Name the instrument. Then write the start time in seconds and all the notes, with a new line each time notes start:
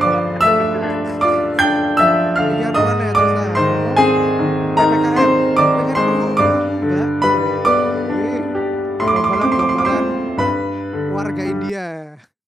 grand piano
Already playing: G2 D3 B4 C5 B5 C6
0.01 F3 D5 D6
0.41 A3 E5 E6
0.83 D4
1.21 F4 D5 D6
1.59 D4 G5 G6
1.97 F3 E5 E6
2.36 D3 F5 F6
2.74 G#2 D#5 D#6
3.15 G#3 D5 D6
3.55 D#3 C5 C6
3.96 C4 G#4 G#5
4.39 D#3
4.77 D#4 A#4 A#5
5.16 C4 C5 C6
5.57 D#3 D5 D6
5.95 G#3 C5 C6
6.37 G2 D5 D6
6.82 D3
7.22 G3 B4 B5
7.65 B3 D5 D6
8.10 D4
8.55 G4
9.00 A2 C6
9.08 D6
9.16 C6
9.24 D6
9.33 C6
9.41 C4 D6
9.52 C6
9.59 D6
9.69 C6
9.78 D6
9.85 C5 C6
9.91 C4 F4
10.37 G2 B4 B5
10.93 D3
11.45 G3